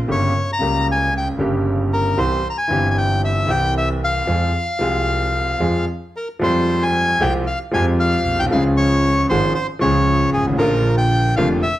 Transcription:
0.08 grand piano G1 G2 C#3 G3 A#3 G4, double bass G1, bandoneon C#5
0.53 bandoneon A#5
0.59 grand piano C#2 C#3 G3 A#3 G4, double bass C#2
0.92 bandoneon G#5
1.17 bandoneon G5
1.38 grand piano G1 G2 C#3 G3 A#3 G4, double bass G1
1.93 bandoneon A#4
2.17 double bass C2, grand piano C2 C3 E3 G3 C4 G4, bandoneon C5
2.50 bandoneon A#5
2.58 bandoneon G#5
2.68 double bass G1, grand piano G1 G2 E3 G3 C4
2.72 grand piano G4
2.91 bandoneon G#5
2.98 bandoneon G5
3.25 bandoneon E5
3.46 grand piano C2 C3 E3 G3 C4, double bass C2
3.50 grand piano G4, bandoneon G5
3.78 bandoneon E5
4.04 bandoneon F5
4.27 double bass F2, grand piano F2 F3 G#3 C4 G#4
4.79 double bass C2, grand piano C2 C3 F3 G#3 C4
4.83 grand piano G#4
5.59 double bass F2, grand piano F2 F3 G#3 C4 G#4
6.16 bandoneon A#4
6.41 double bass F2, grand piano F2 F3 G3 G#3 C4, bandoneon C5
6.83 bandoneon G#5
7.20 double bass C2, grand piano C2 C3 F3 G#3 C4 G4, bandoneon G5
7.47 bandoneon F5
7.71 grand piano F2 F3 G#3 C4, double bass F2, bandoneon G#5
7.76 grand piano G4
8.00 bandoneon F5
8.26 double bass B1
8.32 grand piano A#1
8.39 grand piano B1, bandoneon G5
8.46 grand piano C2
8.51 double bass C#2, grand piano C#2 C#3 F3 G#3 C#4, bandoneon F5
8.55 grand piano G#4
8.77 bandoneon C#5
9.29 grand piano G#1 G#2 F3 G#3 C#4 G#4, double bass G#1, bandoneon C5
9.55 bandoneon C5
9.79 grand piano C#2 C#3 F3 G#3 C#4, double bass C#2, bandoneon C#5
9.83 grand piano G#4
10.34 double bass G#1, bandoneon G#4
10.41 grand piano G1
10.47 grand piano G#1
10.53 grand piano A1 D3
10.58 grand piano A#1 A#2 F3 A#3 F4, double bass A#1, bandoneon A#4
10.98 bandoneon G5
11.36 grand piano F1 F2 D3 F3 A#3 F4, double bass F1, bandoneon F5
11.63 bandoneon E5

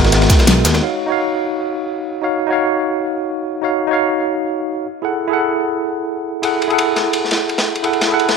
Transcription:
Already playing: analog synth bass G#1, tine electric piano G#3 B3 F#4 A#4
0.04 snare, ride
0.12 snare, closed hi-hat, ride
0.21 snare, ride
0.30 kick, snare, closed hi-hat, ride, ride bell, shaker
0.39 snare, ride, shaker
0.47 analog synth bass B1, snare, closed hi-hat, ride
0.65 analog synth bass D#2, snare, closed hi-hat, ride, ride bell, shaker
0.74 cross-stick, snare, ride, shaker
0.81 tine electric piano D#4 F#4 C#5 F5
1.06 tine electric piano D#4 F#4 C#5
1.12 tine electric piano F5
2.21 tine electric piano D#4 F#4 C#5 F5
2.47 tine electric piano D#4 F#4 C#5
2.53 tine electric piano F5
3.62 tine electric piano D#4 F#4 C#5 F5
3.87 tine electric piano D#4 F#4 C#5
3.93 tine electric piano F5
5.02 tine electric piano E4 G#4 A4 F#5
5.28 tine electric piano E4 G#4 A4
5.33 tine electric piano F#5
6.42 tine electric piano E4 G#4 A4 F#5, ride
6.62 ride
6.68 tine electric piano E4 G#4 A4, ride
6.73 tine electric piano F#5
6.78 ride
6.96 snare, ride
7.13 ride
7.24 snare
7.31 snare, ride
7.49 ride
7.58 snare, ride
7.75 ride
7.83 tine electric piano E4 G#4 A4 F#5, ride
7.93 ride
8.01 snare, ride
8.08 tine electric piano E4 G#4 A4
8.14 tine electric piano F#5
8.19 ride
8.29 snare, ride

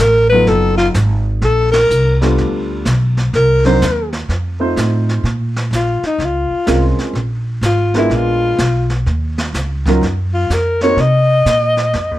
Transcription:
0.00 upright bass A1, alto saxophone A#4
0.29 grand piano F#3 B3 D#4 F4 A4, alto saxophone B4
0.47 upright bass F#1, alto saxophone A4, brush sweep, snare
0.77 alto saxophone F4, snare
0.94 upright bass G#1, snare, hi-hat pedal
1.42 upright bass A#1, alto saxophone A4, brush sweep, snare
1.72 alto saxophone A#4, snare, ride
1.90 upright bass C2, hi-hat pedal
2.21 grand piano G3 B3 D4 F4 A4, snare
2.38 upright bass D2, brush sweep, snare
2.85 upright bass B1, snare, hi-hat pedal
3.17 snare
3.33 upright bass C2, alto saxophone A#4, brush sweep, snare
3.64 grand piano F#3 C4 D4 D#4 A#4, alto saxophone C5, snare
3.82 upright bass D#2, snare, hi-hat pedal
4.13 snare
4.29 upright bass F2, brush sweep, snare
4.60 grand piano A3 C4 D#4 F4 C5
4.76 upright bass A2, snare, hi-hat pedal
5.09 snare
5.23 upright bass A#2, brush sweep, snare
5.56 snare
5.71 upright bass A#1, snare, hi-hat pedal
5.75 alto saxophone F4
6.03 alto saxophone D#4, muted upright bass stroke, snare
6.18 upright bass C#2, brush sweep, snare
6.24 alto saxophone F4
6.51 muted upright bass stroke
6.66 upright bass C2, grand piano G#3 C4 C#4 F4 A#4, snare, hi-hat pedal
6.98 muted upright bass stroke, snare
7.13 upright bass A#1, brush sweep, snare
7.61 upright bass G#1, snare, hi-hat pedal
7.65 alto saxophone F4
7.94 grand piano G#3 B3 D4 F4 A#4, alto saxophone E4, snare
8.10 upright bass A#1, brush sweep, snare
8.15 alto saxophone F4
8.58 upright bass B1, snare, hi-hat pedal
8.90 snare
9.06 upright bass D#2, brush sweep, snare
9.38 snare
9.53 upright bass C#2, snare, hi-hat pedal
9.86 grand piano F#3 C#4 D#4 F4 A#4, kick, snare
10.01 upright bass F#2, brush sweep, snare
10.34 alto saxophone F4
10.50 upright bass F2, alto saxophone A#4, snare, hi-hat pedal
10.81 grand piano A#3 C4 D#4 F#4 A#4, alto saxophone C#5, snare
10.97 upright bass C3, alto saxophone D#5, brush sweep, snare
11.45 upright bass A#2, snare, hi-hat pedal
11.77 snare
11.93 upright bass F2, brush sweep, snare
12.11 upright bass D#2

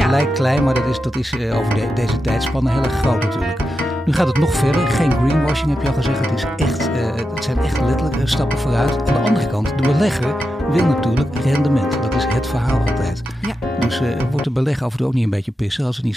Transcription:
0.00 upright bass G2, grand piano A#3 D#4 E4 G4, trombone G#4, high conga, high timbale
0.18 trombone A#4, high conga, high timbale, claves
0.39 trombone C5, high conga
0.56 upright bass C#2, grand piano A#3 D#4 E4 G4, trombone C5, high conga, high timbale, low timbale
0.75 grand piano A#3 D#4 E4 A#4, high conga, high timbale, claves
0.95 high conga
1.14 high conga, high timbale
1.33 high conga, high timbale, claves
1.51 upright bass G#1, grand piano C4 D#4 F4 G#4, high conga
1.71 high conga, low conga, high timbale, claves
1.81 grand piano C4 D#4 F4 G#4
1.90 high conga, low conga
2.08 upright bass C2, high conga, high timbale, low timbale
2.28 grand piano C4 D#4 F4 G4, high conga, high timbale
2.46 high timbale, claves
2.66 trombone E4, high conga
2.75 grand piano A#3 D#4 E4 G4
2.84 trombone G4, high conga, high timbale
3.02 upright bass G2, grand piano A#3 D#4 E4 A#4, trombone D#4, high timbale
3.22 trombone E4, high conga, high timbale, claves
3.41 upright bass G2, trombone A#3, high conga
3.59 upright bass F2, grand piano A#3 D#4 E4 G4, high conga, high timbale, low timbale
3.79 grand piano A#3 D#4 E4 A#4, high conga, high timbale, claves
3.98 high conga
4.16 trombone C5, high conga, high timbale
4.35 trombone A#4, high conga, high timbale, claves
4.53 upright bass A#1, grand piano G#3 C4 D#4 G4, trombone G4, high conga
4.73 trombone G#4, high conga, low conga, high timbale, claves
4.82 grand piano G#3 C4 C#4 F4
4.93 trombone G4, high conga, low conga
5.10 upright bass C2, trombone F4, high conga, high timbale, low timbale
5.29 grand piano G#3 C4 C#4 F4, trombone D#4, high conga, high timbale
5.48 trombone E4, high conga, high timbale, claves
5.67 trombone G3, high conga
5.76 grand piano G3 A#3 D#4 E4
5.86 trombone A#3, high conga, high timbale
6.04 upright bass G2, grand piano G3 A#3 D#4 E4, trombone C#4, high conga, high timbale
6.24 trombone C4, high conga, high timbale, claves
6.42 upright bass G2, trombone E3, high conga, high timbale
6.60 upright bass F2, grand piano G3 A#3 D#4 E4, high conga, low timbale
6.80 grand piano G3 A#3 D#4 E4, high conga, low timbale, claves
6.99 trombone C3 G3, high conga
7.18 trombone C3 G#3, high conga, high timbale
7.37 high conga, high timbale, claves
7.55 upright bass C2, trombone C#3 A#3, grand piano G#3 C4 D#4 G4, high conga
7.74 trombone D#3 C4, high conga, low conga, high timbale, claves
7.84 grand piano G#3 C4 D#4 G4
7.93 high conga, low conga
8.12 upright bass A#1, high conga, high timbale, low timbale
8.31 trombone C#3 G#3, grand piano G#3 C4 D#4 G4, high conga, high timbale
8.51 high timbale, claves
8.70 high conga
8.79 grand piano G#3 C4 C#4 F4
8.88 high conga, high timbale
9.07 upright bass A#2, grand piano G#3 C4 C#4 F4, high conga, high timbale
9.26 high conga, high timbale, claves
9.45 upright bass G2, high conga
9.64 upright bass F2, grand piano G#3 C4 C#4 G#4, high conga, high timbale
9.83 grand piano G#3 C4 C#4 F4, high conga, high timbale, claves
10.03 trombone C3 G3, high conga
10.22 trombone C3 G#3, high conga, high timbale
10.40 high conga, high timbale, claves
10.59 upright bass F2, trombone C#3 A#3, grand piano G#3 C4 D#4 G4, high conga
10.78 trombone D#3 C4, high conga, low conga, high timbale, claves
10.87 grand piano G#3 C4 D#4 G4
10.98 high conga, low conga
11.17 upright bass F2, high conga, high timbale, low timbale
11.28 trombone C#3 B3
11.35 trombone D#3 C4, grand piano G#3 C4 D#4 G4, high conga, high timbale
11.54 high timbale, claves
11.74 high conga
11.83 grand piano G#3 C4 D#4 G4
11.93 high conga, high timbale
12.11 upright bass C2, grand piano G#3 C4 D#4 G4, high conga, high timbale
12.30 high conga, high timbale, claves
12.49 grand piano G#5, high conga
12.68 upright bass A#1, grand piano G#3 C4 D#4 G4 F5, high conga, high timbale
12.86 grand piano G#3 C4 D#4 G4 D#5, high timbale, claves
13.06 high conga
13.25 high conga, high timbale
13.44 high conga, high timbale, claves
13.62 upright bass F2, grand piano G#3 C4 C#4 F4, high conga
13.82 high conga, low conga, high timbale, claves
13.91 grand piano G#3 C4 C#4 F4
14.01 high conga
14.19 upright bass A#1, high conga, high timbale
14.38 grand piano G#3 C4 C#4 F4, high conga, high timbale

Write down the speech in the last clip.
Dat lijkt klein, maar dat is, dat is uh, over de, deze tijdspannen heel erg groot natuurlijk. Nu gaat het nog verder. Geen greenwashing heb je al gezegd. Het, is echt, uh, het zijn echt letterlijk uh, stappen vooruit. Aan de andere kant, de belegger wil natuurlijk rendement. Dat is het verhaal altijd. Ja. Dus wordt de belegger af en toe ook niet een beetje pissen als het niet